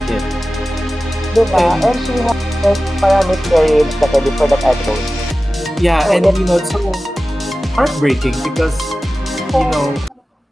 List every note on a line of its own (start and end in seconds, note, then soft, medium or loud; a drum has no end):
0.00 1.57 D#1 medium
0.00 1.55 D#3 medium
0.00 1.56 G#3 medium
0.00 1.56 C4 medium
0.00 1.56 D#4 medium
0.00 1.56 G#4 medium
0.00 1.57 G#4 medium
0.00 3.41 C5 medium
0.00 3.41 D#5 medium
0.00 1.57 G#5 medium
0.00 3.41 D#6 medium
0.08 closed hi-hat soft
0.19 closed hi-hat medium
0.31 closed hi-hat soft
0.43 closed hi-hat medium
0.54 closed hi-hat soft
0.66 closed hi-hat medium
0.77 closed hi-hat soft
0.89 closed hi-hat medium
1.01 closed hi-hat soft
1.12 closed hi-hat medium
1.24 closed hi-hat soft
1.36 closed hi-hat medium
1.47 closed hi-hat soft
1.58 3.43 D#1 medium
1.58 3.42 G3 medium
1.58 3.42 C4 medium
1.58 3.42 D#4 medium
1.58 3.42 G4 medium
1.58 3.43 G4 medium
1.58 3.43 G5 medium
1.58 closed hi-hat medium
1.70 closed hi-hat soft
1.82 closed hi-hat medium
1.94 closed hi-hat soft
2.05 closed hi-hat medium
2.17 closed hi-hat soft
2.29 closed hi-hat medium
2.40 closed hi-hat soft
2.52 closed hi-hat medium
2.64 closed hi-hat soft
2.75 closed hi-hat medium
2.87 closed hi-hat soft
2.98 closed hi-hat medium
3.10 closed hi-hat soft
3.22 closed hi-hat medium
3.33 closed hi-hat soft
3.44 5.29 D#1 medium
3.44 5.28 F3 medium
3.44 5.28 A#3 medium
3.44 5.28 D4 medium
3.44 5.28 F4 medium
3.44 5.29 F4 medium
3.44 5.29 A#4 medium
3.44 5.29 D5 medium
3.44 5.29 F5 medium
3.44 5.29 D6 medium
3.44 closed hi-hat medium
3.56 closed hi-hat soft
3.68 closed hi-hat medium
3.80 closed hi-hat soft
3.91 closed hi-hat medium
4.03 closed hi-hat soft
4.14 closed hi-hat medium
4.26 closed hi-hat soft
4.38 closed hi-hat medium
4.38 reverse cymbal medium
4.49 closed hi-hat soft
4.61 closed hi-hat medium
4.73 closed hi-hat soft
4.84 closed hi-hat medium
4.96 closed hi-hat soft
5.08 closed hi-hat medium
5.19 closed hi-hat soft
5.30 5.63 D#3 medium
5.30 5.63 F3 medium
5.30 5.63 A#3 medium
5.30 7.15 A#3 medium
5.30 5.63 D#4 medium
5.30 5.63 F4 medium
5.30 7.15 F4 medium
5.30 5.63 A#4 medium
5.30 10.08 D#5 medium
5.30 7.15 F5 medium
5.30 5.63 A#5 loud
5.30 kick loud
5.30 snare soft
5.30 closed hi-hat medium
5.30 riser medium
5.42 closed hi-hat soft
5.54 open hi-hat loud
5.65 5.98 D#3 medium
5.65 5.98 F3 medium
5.65 5.98 A#3 medium
5.65 5.86 D#4 loud
5.65 5.86 F4 medium
5.65 5.98 F4 medium
5.65 5.86 A#4 loud
5.65 5.86 A#5 loud
5.65 closed hi-hat soft
5.77 kick loud
5.77 snare soft
5.77 closed hi-hat medium
5.89 5.98 D#4 medium
5.89 5.98 F4 medium
5.89 5.98 A#4 medium
5.89 5.98 A#5 medium
5.89 closed hi-hat soft
6.00 6.07 D#3 medium
6.00 6.08 F3 medium
6.00 6.08 A#3 medium
6.00 6.19 D#4 medium
6.00 6.08 D#4 medium
6.00 6.19 F4 medium
6.00 6.19 A#4 loud
6.00 6.19 A#5 loud
6.00 open hi-hat loud
6.12 closed hi-hat soft
6.24 6.33 D#4 medium
6.24 6.33 F4 medium
6.24 6.33 C5 loud
6.24 6.33 C6 loud
6.24 kick loud
6.24 snare soft
6.24 closed hi-hat medium
6.35 6.67 D#3 medium
6.35 6.68 F3 medium
6.35 6.68 A#3 medium
6.35 6.56 D#4 medium
6.35 6.68 D#4 medium
6.35 6.56 F4 medium
6.35 6.56 D#5 loud
6.35 6.56 D#6 loud
6.35 closed hi-hat soft
6.47 open hi-hat loud
6.59 6.68 D#4 medium
6.59 6.68 F4 medium
6.59 6.68 A#4 medium
6.59 6.68 A#5 medium
6.59 closed hi-hat soft
6.70 6.77 D#3 medium
6.70 6.77 F3 medium
6.70 6.78 A#3 medium
6.70 6.91 D#4 loud
6.70 6.91 F4 medium
6.70 6.78 F4 loud
6.70 6.91 A#4 loud
6.70 6.91 A#5 loud
6.70 kick loud
6.70 snare medium
6.70 closed hi-hat medium
6.82 closed hi-hat soft
6.94 7.04 D#4 medium
6.94 7.04 F4 medium
6.94 7.04 A#4 loud
6.94 7.04 A#5 loud
6.94 open hi-hat loud
7.05 7.14 D#4 medium
7.05 7.14 F4 medium
7.05 7.14 A#4 loud
7.05 7.14 A#5 loud
7.05 closed hi-hat soft
7.16 7.49 D#3 medium
7.16 9.01 D#3 medium
7.16 7.49 G#3 medium
7.16 9.01 G#3 medium
7.16 7.49 C4 medium
7.16 7.49 D#4 medium
7.16 10.08 D#4 medium
7.16 7.49 D#4 medium
7.16 7.49 G#4 medium
7.16 7.49 C5 loud
7.16 10.08 C5 medium
7.16 7.49 C6 loud
7.16 kick loud
7.16 snare soft
7.16 closed hi-hat medium
7.29 closed hi-hat soft
7.40 open hi-hat loud
7.51 7.84 D#3 medium
7.51 7.84 G#3 medium
7.51 7.84 C4 medium
7.51 7.72 D#4 loud
7.51 7.84 F4 medium
7.51 7.72 G#4 medium
7.51 7.72 C5 loud
7.51 7.72 C6 loud
7.51 closed hi-hat soft
7.63 kick loud
7.63 snare medium
7.63 closed hi-hat medium
7.75 7.84 D#4 medium
7.75 7.84 G#4 medium
7.75 7.84 C5 medium
7.75 7.84 C6 medium
7.75 closed hi-hat soft
7.86 7.93 D#3 medium
7.86 7.94 G#3 medium
7.86 7.94 C4 medium
7.86 8.05 D#4 medium
7.86 7.94 D#4 medium
7.86 8.05 G#4 medium
7.86 8.05 C5 loud
7.86 8.05 C6 loud
7.86 open hi-hat loud
7.98 closed hi-hat soft
8.10 8.19 D#4 medium
8.10 8.19 G#4 medium
8.10 8.19 D#5 loud
8.10 8.19 D#6 loud
8.10 kick loud
8.10 snare medium
8.10 closed hi-hat medium
8.21 8.53 D#3 medium
8.21 8.54 G#3 medium
8.21 8.54 C4 medium
8.21 8.42 D#4 medium
8.21 8.54 D#4 medium
8.21 8.42 G#4 medium
8.21 8.42 F5 loud
8.21 8.42 F6 loud
8.21 closed hi-hat soft
8.33 open hi-hat loud
8.45 8.54 D#4 medium
8.45 8.54 G#4 medium
8.45 8.54 C5 medium
8.45 8.54 C6 medium
8.45 closed hi-hat soft
8.56 8.63 D#3 medium
8.56 8.63 G#3 medium
8.56 8.64 C4 medium
8.56 8.77 D#4 loud
8.56 8.64 F4 loud
8.56 8.77 G#4 medium
8.56 8.77 C5 loud
8.56 8.77 C6 loud
8.56 kick loud
8.56 snare medium
8.56 closed hi-hat medium
8.68 closed hi-hat soft
8.80 8.90 D#4 medium
8.80 8.90 G#4 medium
8.80 8.90 C5 loud
8.80 8.90 C6 loud
8.80 open hi-hat loud
8.91 9.00 D#4 medium
8.91 9.00 G#4 medium
8.91 9.00 C5 loud
8.91 9.00 C6 medium
8.91 closed hi-hat soft
9.02 10.08 D#2 medium
9.02 9.35 D#3 medium
9.02 10.08 G3 medium
9.02 9.35 G3 medium
9.02 9.35 C4 medium
9.02 9.35 D#4 medium
9.02 9.35 D#4 loud
9.02 9.35 G4 medium
9.02 9.35 C5 loud
9.02 9.35 C6 loud
9.02 kick loud
9.02 snare medium
9.02 closed hi-hat medium
9.15 closed hi-hat soft
9.26 open hi-hat loud
9.37 9.70 D#3 medium
9.37 9.70 G3 medium
9.37 9.70 C4 medium
9.37 9.58 D#4 loud
9.37 9.70 F4 medium
9.37 9.58 G4 medium
9.37 9.58 C5 loud
9.37 9.58 C6 loud
9.37 closed hi-hat soft
9.49 kick loud
9.49 snare medium
9.49 closed hi-hat medium
9.61 9.70 D#4 medium
9.61 9.70 G4 medium
9.61 9.70 C5 medium
9.61 9.70 C6 medium
9.61 closed hi-hat soft
9.72 9.79 D#3 medium
9.72 9.80 G3 medium
9.72 9.80 C4 medium
9.72 9.91 D#4 medium
9.72 9.80 D#4 medium
9.72 9.91 G4 medium
9.72 9.91 C5 loud
9.72 9.91 C6 loud
9.72 open hi-hat loud
9.84 closed hi-hat soft
9.96 10.05 D#4 loud
9.96 10.05 G4 medium
9.96 10.05 D5 loud
9.96 10.05 D6 loud
9.96 kick loud
9.96 snare medium
9.96 closed hi-hat medium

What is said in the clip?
kid? Diba? And- And, she this para miscarriage kasi before that episode. Yeah, So and it- you know it's so heartbreaking because you oh. know